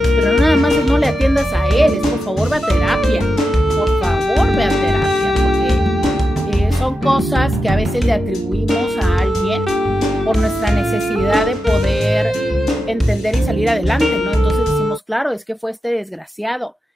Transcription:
Already playing: C2 A#4
0.03 G3 A#3 D4 F4 A#4, kick, closed hi-hat
0.21 closed hi-hat
0.38 E2, kick, closed hi-hat, high conga
0.55 snare, high conga
0.70 D2, snare, closed hi-hat
0.88 kick, closed hi-hat
1.04 D5, muted upright bass stroke, closed hi-hat, low conga
1.21 F1, kick, closed hi-hat
1.37 closed hi-hat
1.54 D2
1.70 G3 A#3 D4 F4 A4, kick, closed hi-hat
1.87 closed hi-hat, high conga
2.03 D2, snare, closed hi-hat
2.21 closed hi-hat
2.36 F1, open hi-hat, low conga
2.53 muted upright bass stroke
2.63 E5
2.70 G1 G3 A#3 D4 F4 A4 D5, kick, closed hi-hat
2.87 closed hi-hat
3.03 C5, muted upright bass stroke, kick, closed hi-hat, high conga
3.20 G1 A#4, closed hi-hat, high conga
3.37 A4, snare, closed hi-hat
3.54 D2, kick, closed hi-hat
3.70 closed hi-hat, low conga
3.87 muted upright bass stroke, kick, closed hi-hat
4.02 F1 G4, closed hi-hat
4.21 muted upright bass stroke, closed hi-hat
4.35 G1 G3 A#3 D4 F4 A4, kick, closed hi-hat
4.54 high conga
4.70 snare, closed hi-hat
4.87 G1, closed hi-hat
5.02 muted upright bass stroke, open hi-hat, low conga
5.21 C2, closed hi-hat
5.34 G3 A#3 D4 F4 A4, kick, closed hi-hat
5.54 closed hi-hat
5.69 E2, kick, closed hi-hat, high conga
5.86 high conga
6.03 D2, snare, closed hi-hat
6.20 kick, closed hi-hat
6.36 muted upright bass stroke, closed hi-hat, low conga
6.52 F1, kick, closed hi-hat
6.70 snare
6.85 D2
7.01 G3 A#3 D4 F4 G4, high tom
7.19 high conga
7.35 D2, mid tom
7.52 muted upright bass stroke, mid tom, high conga
7.68 F1, floor tom, low conga
7.85 muted upright bass stroke, floor tom
8.01 G1 G3 A#3 D4 F4 A#4, kick, closed hi-hat
8.35 closed hi-hat
8.52 G1
8.68 A#4, snare, closed hi-hat
8.86 muted upright bass stroke
9.01 F1 A4, kick, closed hi-hat
9.18 kick
9.35 G2, closed hi-hat
9.67 G3 A#3 D4 F4 G4 A4, muted upright bass stroke, closed hi-hat
9.85 G1
10.01 snare, closed hi-hat
10.33 G1 E4, kick, open hi-hat
10.66 A1 G3 C4 C#4 F4 A4, kick, closed hi-hat
11.01 closed hi-hat
11.16 G1 A4
11.32 A4, snare, closed hi-hat
11.51 muted upright bass stroke, snare
11.64 G1 A#4, kick, open hi-hat
11.83 C5, kick
12.00 A1, closed hi-hat
12.34 G3 C4 C#4 F4 A4, closed hi-hat
12.50 C#2
12.67 snare, closed hi-hat
12.84 muted upright bass stroke
13.00 A2, kick, open hi-hat
13.33 D2 F3 C4 D4 E4 C5, kick, closed hi-hat
13.67 closed hi-hat
13.83 D2, snare
14.00 A#4, snare, closed hi-hat
14.17 muted upright bass stroke
14.33 C2 A4, kick, closed hi-hat
14.50 kick
14.66 D3, closed hi-hat

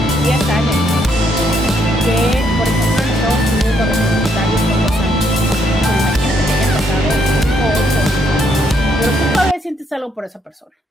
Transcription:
Already playing: D3 A3 D4 F4 A4 E5
0.08 D2 B4, closed hi-hat, tambourine
0.25 closed hi-hat
0.41 D2 D3 A3, snare, closed hi-hat, tambourine
0.45 D4 D5
0.72 F2 A4, closed hi-hat, tambourine
0.89 closed hi-hat
1.04 A1 A2 E3 A3 C4 E4 A4 C5, kick, tambourine, crash
1.09 E5
1.37 A1 A2 E3 A3 C4 E4, closed hi-hat, tambourine
1.53 closed hi-hat
1.69 A1 A2 E3 A3 C4 E4 A4, snare, closed hi-hat, tambourine
2.00 A1 A2 E3, closed hi-hat, tambourine
2.04 A3 C4 E4
2.17 closed hi-hat
2.33 E2 A2 E3 A3 C4 E4 A4 B5, kick, closed hi-hat
2.65 A1 A2 E3 A3 C4 E4 C5, closed hi-hat, tambourine
2.82 closed hi-hat
2.97 A1 A2 E3 A3 C4 E4 A5, snare, closed hi-hat, tambourine
3.14 snare
3.28 C2 A2 E3 A3 C4 E4 A4, closed hi-hat, tambourine
3.46 closed hi-hat
3.61 A1 A2 E3 A3 C4 E4 C5 G5, kick, closed hi-hat, tambourine
3.91 A1 A2 E3 A3 C4 E4, closed hi-hat, tambourine
4.22 A1 A2 E3 A3 C4 E4 A4 E5, snare, closed hi-hat, tambourine
4.55 A1 A2 E3 A3 C4, closed hi-hat, tambourine
4.59 E4
4.88 E2 A2 E3 A3 C4 E4 A4 E5, kick, closed hi-hat
5.19 A1 A2 E3 A3 C4 E4 C5, closed hi-hat, tambourine
5.36 closed hi-hat
5.50 A1 A2 E3 A3 C4, snare, closed hi-hat, tambourine
5.54 E4
5.81 C2 A2 E3 A4 G5, closed hi-hat
5.85 A3 C4 E4, tambourine
6.00 closed hi-hat
6.14 G1 G2 D3 G3 C4 D4 G4 A4 A5, kick, tambourine, crash
6.46 G1 G2 D3 G3 C4 D4, closed hi-hat, tambourine
6.63 closed hi-hat
6.78 G1 G2 D3 G3 C4 D4 G4, snare, closed hi-hat, tambourine
7.10 G1 G2 D3 G3 C4 D4 G5, closed hi-hat, tambourine
7.26 closed hi-hat
7.42 D2 G2 D3 G3 C4 D4 G4 G5, kick, closed hi-hat
7.75 G1 G2 D3 G3 C4 D4 C5, closed hi-hat, tambourine
7.90 closed hi-hat
8.06 G1 G2 D3 G3 C4 D4, snare, closed hi-hat, tambourine
8.39 C2 G2 D3 G3 C4 D4 A4 A5, closed hi-hat, tambourine
8.55 closed hi-hat
8.70 D2 D3 F3 A3 D4 F4 B4 G5, kick, closed hi-hat, tambourine
9.02 D2 D3 F3 A3 D4, closed hi-hat, tambourine
9.34 D2 D3 F3 A3 D4 A4, snare, closed hi-hat, tambourine

